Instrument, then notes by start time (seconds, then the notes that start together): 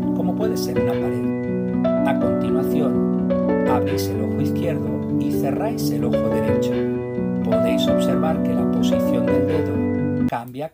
felt piano
Already playing: B2 F#3 D4 F#4 B4
0.02 D4
0.41 F#4
0.76 B2 B4
1.01 F#4
1.23 B3
1.48 F#3
1.73 B3
1.84 E5
1.97 D4
2.21 F#3 D5
2.48 F#4
2.71 B3
2.95 F#3
3.18 B3
3.30 C#5
3.43 D4
3.49 A4
3.66 G2 B4
3.91 G4
4.14 A3
4.39 D3
4.63 A3
4.86 D4
5.09 D3
5.33 G4
5.56 A3
5.80 D3
6.02 A3
6.13 C#5
6.26 D4
6.31 A4
6.48 B2 B4
6.73 F#4
6.94 B3
7.17 F#3
7.42 B3
7.52 E5
7.65 D4
7.87 F#3 D5
8.12 F#4
8.35 B3
8.58 F#3
8.80 B3
8.92 C#5
9.04 D4
9.27 G2 B4
9.53 A4
9.74 B3
9.98 D3
10.20 B3